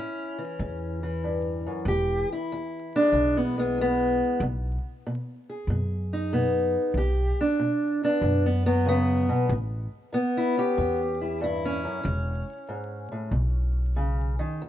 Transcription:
Already playing: A2 C#4 E4
0.38 E3
0.59 E2 A2
1.03 E3
1.24 G2
1.67 F#2
1.85 E1 E2 G4
2.33 E4
2.52 E2
2.96 G#3 D4
3.12 B1 E2
3.37 B3
3.58 G#3 B3
3.78 E2 B3
4.40 B1 B2
5.07 B2
5.49 G#4
5.67 F#2 B2
6.13 D#4
6.33 B2 B3
6.94 B1 B2 G4
7.41 D4
7.59 B2
8.04 B3 D4
8.21 F#2 B2
8.46 B3
8.66 F#3 B3
8.86 C#3 B3
9.29 B2
9.49 A1 A2
10.13 A2 B3
10.37 E4
10.57 C#4 G4
10.77 E2 A2
11.21 E4
11.41 G2 E4
11.65 C#4
11.84 F#2
12.04 E1 E2
12.69 G#2
13.12 A2
13.31 B1 B2
13.96 C#3
14.39 D#3
14.62 E2

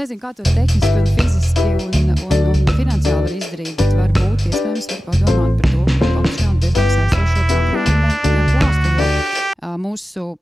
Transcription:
0.45 E1, closed hi-hat
0.68 closed hi-hat
0.82 G1 E4 G4 B4 E5, closed hi-hat
1.06 closed hi-hat
1.19 E1, kick, cross-stick, closed hi-hat
1.43 closed hi-hat
1.56 E4 G4 B4 E5, closed hi-hat
1.79 closed hi-hat
1.93 D2, closed hi-hat
2.17 closed hi-hat
2.30 D2 D4 F#4 A4 D5, closed hi-hat
2.54 C#2, closed hi-hat
2.67 D2, kick, cross-stick, closed hi-hat
2.90 closed hi-hat
3.05 D4 F#4 A4 D5, closed hi-hat
3.27 closed hi-hat
3.41 closed hi-hat
3.65 closed hi-hat
3.78 G1 D4 G4 B4 D5, closed hi-hat
4.15 kick, cross-stick, closed hi-hat
4.39 closed hi-hat
4.52 D4 G4 B4 D5, closed hi-hat
4.75 closed hi-hat
4.89 closed hi-hat
5.13 F1, closed hi-hat
5.27 A1 C4 F4 A4 C5, closed hi-hat
5.64 C2, kick, snare
5.87 snare
6.01 D#1 C4 F4 A4 C5, snare
6.25 snare
6.38 E1, closed hi-hat
6.62 closed hi-hat
6.75 G1 B3 E4 G4 B4, closed hi-hat
7.12 E1 E4, kick, cross-stick, closed hi-hat
7.35 closed hi-hat
7.49 B3 E4 G4 B4, closed hi-hat
7.72 B3 D4 E4 G4 B4
7.86 D2, closed hi-hat
8.10 closed hi-hat
8.23 D2 D4 F#4 A4 D5, closed hi-hat
8.47 C#2, closed hi-hat
8.61 D2 F#4, kick, cross-stick, closed hi-hat
8.84 closed hi-hat
8.98 D4 F#4 G4 A4 D5, open hi-hat
9.35 closed hi-hat

